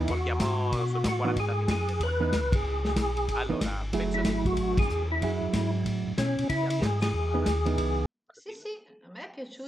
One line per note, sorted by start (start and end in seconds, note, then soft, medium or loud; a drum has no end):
0.00 0.11 E4 medium
0.08 0.39 E2 medium
0.08 1.07 F#4 medium
0.08 kick soft
0.08 ride medium
0.40 0.71 G#2 medium
0.40 kick soft
0.40 snare medium
0.40 hi-hat pedal medium
0.40 ride medium
0.72 1.03 B2 medium
0.72 kick soft
0.72 ride medium
1.04 1.35 A2 medium
1.04 kick soft
1.04 snare medium
1.04 hi-hat pedal medium
1.04 ride medium
1.08 1.40 F#4 medium
1.24 1.35 E3 medium
1.24 1.35 B3 medium
1.24 1.36 D#4 medium
1.36 1.67 G#2 medium
1.36 1.70 G#4 loud
1.36 kick soft
1.36 ride medium
1.68 1.99 F#2 medium
1.68 2.03 G#4 medium
1.68 kick soft
1.68 snare medium
1.68 hi-hat pedal soft
1.68 ride medium
1.88 ride soft
2.00 2.32 E2 medium
2.00 2.56 B4 loud
2.00 kick soft
2.00 ride medium
2.20 2.31 E3 medium
2.20 2.31 B3 medium
2.20 2.32 D#4 medium
2.32 2.43 D#2 medium
2.32 kick soft
2.32 snare medium
2.32 hi-hat pedal medium
2.32 ride medium
2.43 2.54 C#2 medium
2.52 2.63 B1 medium
2.52 3.46 G#4 loud
2.52 kick medium
2.52 ride medium
2.63 2.95 C#2 medium
2.85 snare soft
2.96 3.28 B1 medium
2.96 kick soft
2.96 snare medium
2.96 hi-hat pedal medium
2.96 ride medium
3.17 ride soft
3.28 3.47 A1 medium
3.28 kick soft
3.28 ride medium
3.48 3.54 A1 soft
3.48 3.60 E3 medium
3.48 3.60 B3 medium
3.48 3.60 D#4 medium
3.61 3.92 G#1 medium
3.61 kick soft
3.61 snare medium
3.61 hi-hat pedal medium
3.61 ride medium
3.93 4.24 F#1 medium
3.93 4.82 F#3 medium
3.93 4.83 A3 medium
3.93 4.83 E4 medium
3.93 4.83 G#4 medium
3.93 kick soft
3.93 ride medium
4.14 4.47 E4 medium
4.25 4.56 G#1 medium
4.25 kick soft
4.25 snare medium
4.25 hi-hat pedal medium
4.25 ride medium
4.45 4.79 F#4 loud
4.45 kick soft
4.45 ride soft
4.57 4.88 A1 medium
4.57 kick soft
4.57 ride medium
4.77 5.08 G#4 loud
4.77 kick medium
4.77 ride medium
4.89 5.21 E2 medium
4.89 hi-hat pedal medium
5.12 5.71 E4 medium
5.21 5.40 F#2 medium
5.21 6.11 F#3 medium
5.21 6.11 E4 medium
5.21 6.12 G#4 medium
5.21 kick soft
5.21 ride medium
5.42 5.48 F#2 soft
5.53 5.84 G#2 medium
5.53 kick soft
5.53 snare medium
5.53 hi-hat pedal medium
5.53 ride medium
5.86 6.04 A2 medium
5.86 kick soft
5.86 ride medium
6.07 6.13 A2 soft
6.17 6.36 B2 medium
6.17 6.48 C#4 medium
6.17 kick soft
6.17 snare medium
6.17 hi-hat pedal medium
6.17 ride medium
6.39 6.44 B2 soft
6.39 ride soft
6.49 6.81 C#3 medium
6.49 6.83 E4 loud
6.49 kick soft
6.49 ride medium
6.70 ride medium
6.81 7.13 G#2 medium
6.81 7.00 G#4 medium
6.81 kick soft
6.81 snare medium
6.81 hi-hat pedal medium
7.02 8.06 G#4 loud
7.02 snare medium
7.02 ride medium
7.14 7.45 E2 medium
7.34 7.45 E3 medium
7.34 7.45 B3 medium
7.34 7.45 D#4 medium
7.46 7.77 D#2 medium
7.46 kick soft
7.46 snare medium
7.46 hi-hat pedal medium
7.46 ride medium
7.65 8.06 E3 medium
7.65 8.06 B3 medium
7.65 8.06 D#4 medium
7.65 ride soft
7.78 8.06 C#2 medium
7.78 kick soft
7.78 ride medium